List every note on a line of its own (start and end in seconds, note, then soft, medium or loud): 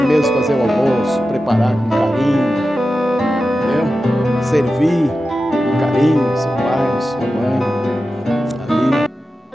0.00 0.62 B3 medium
0.00 0.19 D4 medium
0.00 0.19 A4 medium
0.00 0.19 C#5 medium
0.06 0.49 B3 medium
0.22 0.63 D4 medium
0.22 0.69 A4 soft
0.22 0.63 A4 soft
0.22 0.63 C#5 medium
0.47 0.66 A3 medium
0.64 1.46 E3 medium
0.64 0.77 G#3 soft
0.64 0.77 D4 soft
0.64 0.77 F4 soft
0.68 0.90 G#3 medium
0.86 1.46 G#3 medium
0.86 1.29 B3 medium
0.86 1.46 D4 medium
0.86 1.46 F4 medium
1.08 1.54 E5 medium
1.49 2.32 A2 medium
1.49 1.76 G3 soft
1.49 1.77 C4 soft
1.49 1.77 D4 soft
1.91 2.51 G3 medium
1.91 2.52 C4 medium
1.91 2.52 D4 medium
1.91 2.14 E4 medium
1.91 2.38 C5 soft
2.13 2.79 D4 medium
2.33 3.16 E3 medium
2.55 3.15 G3 soft
2.55 3.16 D4 medium
2.77 3.21 B3 medium
2.77 3.23 B4 soft
3.19 4.01 F#2 medium
3.19 3.46 E3 medium
3.19 3.46 A3 soft
3.19 3.42 C4 medium
3.19 3.46 C4 soft
3.19 3.65 D5 medium
3.40 3.84 B3 medium
3.61 4.01 E3 medium
3.61 4.02 A3 soft
3.61 4.02 C4 medium
3.83 4.05 A3 medium
4.03 4.85 B2 medium
4.03 4.21 D#3 medium
4.03 4.26 G3 medium
4.03 4.21 A3 soft
4.03 4.21 C4 medium
4.03 4.50 B4 soft
4.24 4.63 D#3 medium
4.24 4.63 A3 medium
4.24 4.66 B3 medium
4.67 5.26 B3 medium
4.67 5.26 D4 medium
4.67 5.27 G4 medium
4.88 5.70 E3 medium
5.09 5.55 E5 soft
5.25 5.69 G5 soft
5.29 5.52 E4 medium
5.40 5.82 A5 soft
5.51 5.90 B3 medium
5.51 6.14 D4 medium
5.51 5.91 D4 medium
5.51 5.91 G4 medium
5.72 6.54 B2 medium
5.93 6.53 B3 medium
5.93 6.53 D4 medium
5.93 6.54 G4 medium
6.15 6.57 B3 medium
6.37 6.76 E5 soft
6.52 6.88 G5 soft
6.56 7.39 C#3 medium
6.56 6.99 G3 medium
6.56 6.99 B3 soft
6.56 6.76 C#4 medium
6.56 7.00 F4 soft
6.77 7.21 B3 medium
7.20 7.80 G3 medium
7.20 7.43 A#3 medium
7.20 7.81 B3 soft
7.20 7.80 F4 medium
7.41 8.24 G#2 medium
7.41 7.60 G#3 medium
7.61 8.01 B3 medium
7.84 8.22 G3 soft
7.84 8.23 B3 soft
7.84 8.23 F4 soft
8.25 9.06 C3 medium
8.25 8.53 D#3 soft
8.25 8.53 A#3 medium
8.25 8.53 D4 medium
8.68 9.06 D#3 medium
8.68 9.06 A#3 medium
8.68 9.06 D4 medium
8.68 8.88 D#4 medium
8.92 9.06 D4 loud